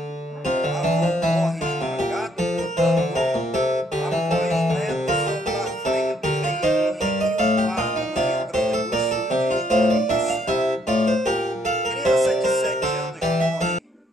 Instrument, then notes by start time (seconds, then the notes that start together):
harpsichord
Already playing: D3
0.45 C3 F4
0.64 D3
0.83 E3 D4
1.02 F3
1.22 E3 E4
1.61 D3 F4
1.81 C3
1.99 A#2 G4
2.38 F3 A4
2.58 A#4
2.77 E3 C5
2.97 D3
3.15 C3 A#4
3.34 A#2
3.54 C3 A4
3.92 D3 G4
4.11 E3
4.31 F3 A4
4.50 E3
4.70 D3
4.89 C3
5.08 D3 F4 A#4
5.27 G4
5.46 A#2 G4 A4
5.66 A#4
5.85 C3 A4
6.23 D3 G4 A#4
6.44 F4
6.63 D#3 D#4 C5
7.01 G2 A#4 D5
7.20 D#5
7.38 A2 A4 F5
7.58 G4
7.77 A#2 F4 D#5
7.96 D#4
8.16 C3 F4 D5
8.54 A2 G4 C5
8.73 A4
8.92 A#2 A#4 D5
9.11 A4
9.30 C3 G4
9.51 F4
9.70 A2 F4 C5
9.90 D5
10.09 A#2 D4 E5
10.29 F5
10.47 C3 E4 E5
10.87 A2 F4 D5
11.07 C5
11.26 A#2 G4 A#4
11.65 A4 F5
11.85 A#4
12.05 C3 C5 E5
12.25 D5
12.44 A#4 C5
12.64 A#4
12.82 D3 A4 C5
13.22 E3 G4 D5
13.40 E5
13.61 F3 A4 F5